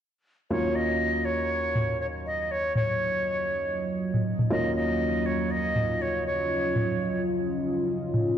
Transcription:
0.50 D#2 F#3 A#3 C#4 F4 C#5 D#5
0.75 D#5
1.25 C#5
1.75 mid tom
2.01 C#5
2.26 D#5
2.51 C#5
2.75 C#5, mid tom
4.14 mid tom
4.39 mid tom
4.50 D#2 F#3 A#3 C#4 F4 D#5
4.76 D#5
5.26 C#5
5.51 D#5
5.76 mid tom
6.02 C#5
6.27 C#5
6.76 mid tom
8.14 mid tom

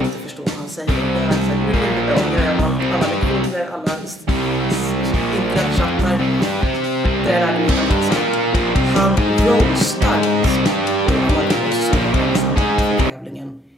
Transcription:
0.04 open hi-hat
0.46 snare, open hi-hat
0.88 C2 C3 G3 C4, kick, open hi-hat
1.31 snare, open hi-hat
1.73 A#1 A#2 F3 A#3, kick, open hi-hat
2.16 D2 D3 A3 D4, snare, open hi-hat
2.37 F2 F3 C4 F4, kick
2.58 C2 C3 G3, kick, open hi-hat
2.80 C2 C3 G3 C4
3.01 G2 G3 D4 G4, snare, open hi-hat
3.22 C2 C3 G3 C4, kick
3.44 open hi-hat
3.86 snare, open hi-hat
4.28 C2 C3 G3 C4, kick, open hi-hat
4.71 snare, open hi-hat
5.04 snare
5.13 A#1 A#2 F3 A#3, kick, open hi-hat
5.55 D2 D3 A3 D4, snare, open hi-hat
5.77 F2 F3 C4 F4, kick
5.99 C2 C3 G3, kick, open hi-hat
6.19 C2 C3 G3 C4
6.40 G2 G3 D4 G4, snare, open hi-hat
6.62 C3 C4 G4 C5, kick
6.74 snare
6.84 open hi-hat
7.04 C2 C3 G3 C4, kick
7.26 A#2 F3 A#3
7.68 C2 C3 G3 C4 D#4 G4, kick, crash
7.72 C5 D#5
7.89 G2 G3 D4 G4, kick, ride
8.10 A#2 A#3 F4 A#4 F5, snare, ride
8.33 ride
8.53 A#1 A#2 F3 A#3 C4 D#4 G4 C5, kick, ride
8.75 C2 C3 G3 C4, kick, ride
8.95 C2 C3 G3, snare, ride
9.17 G#2 G#3 D#4 G#4 D#5, kick, ride
9.38 kick, ride
9.59 C2 C3 G3 C4 D#4 G4 C5, kick, ride
9.81 muted overdriven electric guitar stroke, snare, ride
10.01 G#2 G#3 D#4 G#4 D#5, kick, ride
10.23 ride
10.44 C2 C3 G3 C4, kick, ride
10.65 G2 G3 D4 G4 D5, snare, ride
10.87 ride
11.07 C2 C3 G3 C4 D#4 G4 C5, kick, ride
11.29 G2 G3 D4 G4, kick, ride
11.50 A#2 A#3 F4 A#4 F5, snare, ride
11.72 ride
11.92 A#1 A#2 F3 A#3 D#4 G4 C5 D#5, kick, ride
12.13 C2 C3 G3 C4, kick, ride
12.35 C2 C3 G3, snare, ride
12.56 G#2 G#3 D#4 G#4 D#5 G#5, kick, ride
12.78 kick, ride
12.98 C2 C3 G3 C4 D#4 G4 C5 D#5, kick, ride

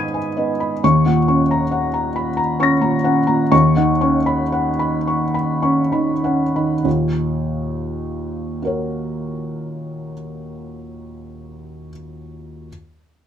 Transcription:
Already playing: G#2 D#3 B3 D#5 G#5 B5 D#6 G#6 D#7
0.14 G#5
0.37 B3 D#5
0.60 B5
0.84 D#2 C#6
1.06 A#2 F#5
1.28 C#4 C#6
1.51 A#5
1.71 F#5
1.94 A#5
2.16 B5
2.37 A#5
2.59 C#4 C#6 A#6
2.81 A#2 A#5
3.04 C#4 F#5
3.27 A#2 A#5
3.52 D#2 C#6
3.76 D#3 F#5
4.01 C#4 C#6
4.26 B5
4.52 F#5
4.79 B5
5.07 C#6
5.34 B5
5.62 C#4 C#6
5.92 D#3 B5
6.24 C#4 F#5
6.56 D#3 B5
6.84 D#2 A#2
8.62 F#4 A#4
8.67 C#5

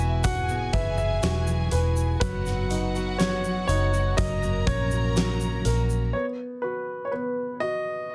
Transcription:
Already playing: E1 E3 B3 E4 F#4 B4 E5 G#5
0.00 B3 E4 F#4
0.23 F#4 G#4 F#5 G#5, kick, closed hi-hat, shaker
0.48 B3 E4 F#4, shaker
0.73 F#1 E3 B3 E4 F#4 B4 E5, kick, closed hi-hat
0.97 B3 E4 F#4 E5, shaker
1.23 E1 E3 B3 E4 F#4, snare, closed hi-hat, shaker
1.47 shaker
1.71 E1 E3 B3 E4 F#4 B4, closed hi-hat, shaker
1.96 shaker
2.20 F#1 F#2 D#3 F#3 B3 D#4 F#4 B4 F#5, kick, closed hi-hat, shaker
2.46 F#3 B3 D#4 F#4, snare, shaker
2.70 F#3 B3 D#4 F#4, closed hi-hat, shaker
2.95 F#3 B3 D#4 F#4, shaker
3.18 F#2 D#3 F#3 B3 D#4 F#4 C#5, snare, closed hi-hat, shaker
3.44 F#3 B3 D#4 F#4, shaker
3.67 F#1 D#4 C#5, closed hi-hat, shaker
3.93 F#3 B3 D#4 F#4, shaker
4.17 F#1 F#2 C#3 F#3 A#3 C#4 F#4 A#4 D#5 A#5, kick, closed hi-hat, shaker
4.42 F#3 A#3 C#4 F#4, shaker
4.67 A#1 F#3 A#3 C#4 F#4 C#5, kick, closed hi-hat
4.91 F#3 A#3 C#4 F#4, shaker
5.16 F#2 C#3 F#3 A#3 C#4 F#4, snare, closed hi-hat, shaker
5.40 shaker
5.65 A#1 F#3 A#3 C#4 F#4 A#4, closed hi-hat, shaker
5.90 shaker
6.13 B3 C#5
6.62 F#4 B4
7.05 C#5
7.12 B3 B4
7.60 F#4 D#5

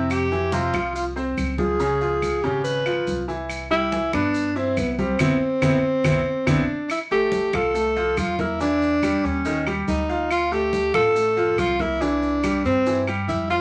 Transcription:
Already playing: F2 C3 C4 E4
0.10 G4, high conga, claves, maracas
0.32 E3 E4, high conga, maracas
0.52 C3 C4 F4, high conga, maracas
0.74 C2 F3 F4, high conga, claves, maracas
0.95 F4, high conga, maracas
1.16 C4 C5, high conga, maracas
1.37 C#2, high conga, claves, maracas
1.58 F3 F4 G#4, high conga, maracas
1.80 C#3 C#4, maracas
2.01 F3 F4, high conga, maracas
2.22 high conga, claves, maracas
2.42 G#1 C#3 C#4 G4, high conga, maracas
2.64 B4, high conga, maracas
2.86 F3 F4, high conga, claves, maracas
3.07 C2, high conga, maracas
3.28 E3 E4, high conga, maracas
3.49 high conga, claves, maracas
3.70 G3 E4 G4, high conga, maracas
3.92 E3 E4, high conga, maracas
4.13 G2 B3 D4 B4, high conga, claves, maracas
4.34 high conga, maracas
4.55 C4 E4 E5, high conga, maracas
4.77 C2 B3, high conga, claves, maracas
4.92 B3
4.98 G3 C4 G4, high conga, maracas
5.19 C2 B3 C4 E4, low conga, claves, maracas
5.62 C2 B3 C4 E4, low conga, claves, maracas
6.04 C2 B3 C4 E4, low conga, claves, maracas
6.47 C2 B3 C4 D4 E4, low conga, claves, maracas
6.90 E4, high conga, claves, maracas
7.11 A3 G4 A4, high conga, maracas
7.32 high conga, maracas
7.53 C2 F4 A4 F5, high conga, claves, maracas
7.74 A3 A4, high conga, maracas
7.96 F3 F4, high conga, maracas
8.17 E2 F4, high conga, claves, maracas
8.39 A#3 E4 A#4, high conga, maracas
8.60 E3 D4 E4, high conga, maracas
8.82 high conga, maracas
9.03 G3 G4, high conga, claves, maracas
9.24 D#2 C#4, high conga, maracas
9.45 D#3 D#4, high conga, maracas
9.67 G3 G4, high conga, claves, maracas
9.87 D2 D#4, high conga, maracas
10.09 F4 F5, high conga, maracas
10.31 F4, high conga, claves, maracas
10.52 A3 G4 A4, high conga, maracas
10.73 high conga, maracas
10.94 A1 F4 A4 F5, high conga, claves, maracas
11.15 A3 A4, high conga, maracas
11.37 F3 F4, high conga, maracas
11.58 C2 F4, high conga, claves, maracas
11.79 A#3 E4 A#4, high conga, maracas
12.01 E3 D4 E4, high conga, maracas
12.22 high conga, maracas
12.43 G3 G4, high conga, claves, maracas
12.64 G2 C4, high conga, maracas
12.86 E3 E4, high conga, maracas
13.07 G3 G4, high conga, claves, maracas
13.28 F2 E4, high conga, maracas
13.50 F4 F5, high conga, maracas

